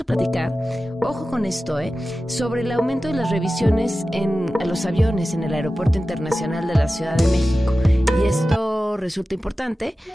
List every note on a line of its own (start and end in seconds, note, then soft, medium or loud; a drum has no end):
0.09 3.60 B2 medium
0.09 3.61 B3 medium
0.13 7.15 E3 medium
0.13 3.62 B3 medium
0.13 7.15 F#4 medium
0.13 3.63 A4 medium
0.13 3.62 A4 medium
0.13 3.64 C#5 medium
0.19 2.77 E5 medium
1.02 cross-stick loud
2.79 3.20 E5 medium
2.79 cross-stick loud
3.23 3.43 A5 medium
3.45 3.86 F#5 medium
3.62 7.13 F#3 medium
3.62 7.14 C#4 medium
3.66 7.16 A3 medium
3.66 7.15 G#4 medium
3.66 7.17 A4 medium
3.66 7.16 G#5 medium
3.66 kick loud
3.66 closed hi-hat medium
3.72 6.74 E5 medium
4.54 cross-stick loud
4.54 closed hi-hat medium
4.99 kick medium
5.43 closed hi-hat medium
5.87 kick medium
5.87 closed hi-hat medium
6.30 6.72 G#5 medium
6.30 cross-stick loud
6.30 closed hi-hat medium
6.75 7.16 E5 medium
6.75 kick medium
6.75 closed hi-hat medium
7.15 8.56 B2 medium
7.15 8.56 B3 medium
7.15 closed hi-hat medium
7.15 crash medium
7.19 7.83 B1 loud
7.19 8.56 E3 medium
7.19 8.56 A3 medium
7.19 8.56 B3 medium
7.19 8.56 E4 medium
7.19 8.56 F#4 medium
7.19 8.56 A4 medium
7.19 kick loud
7.25 8.56 C#5 medium
7.85 8.31 B1 loud
7.85 kick medium
8.07 8.53 B4 medium
8.07 cross-stick loud
8.07 closed hi-hat medium
8.29 8.50 D#3 medium
8.51 8.56 B1 loud
8.51 8.56 G#5 medium
8.51 kick medium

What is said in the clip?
a platicar ojo con esto, ¿eh? sobre el aumento de las revisiones en a los aviones en el Aeropuerto Internacional de la Ciudad de México. Y esto resulta importante